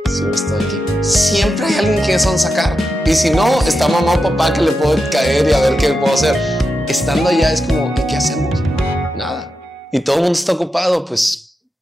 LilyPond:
<<
  \new Staff \with { instrumentName = "Soft synth lead" } { \time 4/4 \key fis \major \tempo 4 = 110 ais'4 ais'4 dis''8 cis''4 dis''8~ | dis''4 dis''4 fis''4. b'8 | cis''4 cis''4 fis''8 eis''4 dis''8~ | dis''4 gis''4 fis''4. r8 |
fis''8 r2. r8 | }
  \new Staff \with { instrumentName = "FM electric piano" } { \time 4/4 \key fis \major <fis ais cis' gis'>4.~ <fis ais cis' gis'>16 r16 <fis ais cis' gis'>8 <fis ais cis' gis'>4. | <fis ais dis' ais'>4.~ <fis ais dis' ais'>16 r16 <fis ais dis' ais'>8 <fis ais dis' ais'>4 <gis cis' eis' cis''>8~ | <gis cis' eis' cis''>4~ <gis cis' eis' cis''>16 r8. <gis cis' eis' cis''>8 <gis cis' eis' cis''>4. | <b dis' fis' cis''>4.~ <b dis' fis' cis''>16 r16 <b dis' fis' cis''>8 <b dis' fis' cis''>4. |
<ais fis' gis' cis''>8 r2. r8 | }
  \new Staff \with { instrumentName = "Pipe organ" } { \time 4/4 \key fis \major << { ais'1~ | ais'2.~ ais'8 gis'8~ | gis'1 | r1 |
<fis cis' gis' ais'>8 r2. r8 | } \\ { <fis cis' gis'>1 | <dis dis' fis'>2.~ <dis dis' fis'>8 <cis cis' eis'>8~ | <cis cis' eis'>1 | <dis b>1 |
r1 | } >> }
  \new Staff \with { instrumentName = "Clean electric guitar" } { \time 4/4 \key fis \major ais8 cis'8 ais8 cis'8 ais8 cis'8 gis'8 ais8 | fis8 dis'8 ais8 dis'8 ais8 dis'8 fis'8 eis8 | eis8 cis'8 gis8 cis'8 gis8 cis'8 eis'8 gis8 | dis8 cis'8 b8 cis'8 b8 cis'8 fis'8 b8 |
<fis ais cis' gis'>8 r2. r8 | }
  \new Staff \with { instrumentName = "Picked electric bass" } { \clef bass \time 4/4 \key fis \major fis,,8 r16 fis,,8 r16 gis,,8 fis,,8 r8. gis,,16 cis,16 d,16 | dis,8 r16 dis,8 r16 dis,8 dis8 r16 dis,16 r16 dis,16 cis,16 bis,,16 | cis,8 r16 cis,8 r16 dis,8 cis,8 r8. dis,16 a,,16 ais,,16 | b,,8 r16 b,,8 r16 b,,8 b,8 r16 cis,16 r16 cis,16 e,,16 eis,,16 |
fis,,8 r2. r8 | }
  \new DrumStaff \with { instrumentName = "Drums" } \drummode { \time 4/4 <hh bd>8 hh8 <hh sn>8 hh8 <hh bd>8 <hh bd>8 <hh sn>8 hh8 | <hh bd>8 hh16 bd16 <hh sn>8 <hh bd>8 <hh bd>8 <hh bd>8 <hh sn>8 <hh bd>8 | hh8 hh8 <hh sn>8 hh8 <hh bd>8 <hh bd>8 <hh sn>8 hh8 | <hh bd>8 hh8 <hh sn>8 <hh bd>8 <hh bd>8 <hh bd>8 tommh8 toml16 tomfh16 |
<cymc bd>4 r4 r4 r4 | }
>>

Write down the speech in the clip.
Si hubiera estado aquí. Siempre hay alguien que son sacar. Y si no, está mamá o papá que le puedo caer y a ver qué puedo hacer. Estando allá es como, ¿y qué hacemos? Nada. Y todo el mundo está ocupado, pues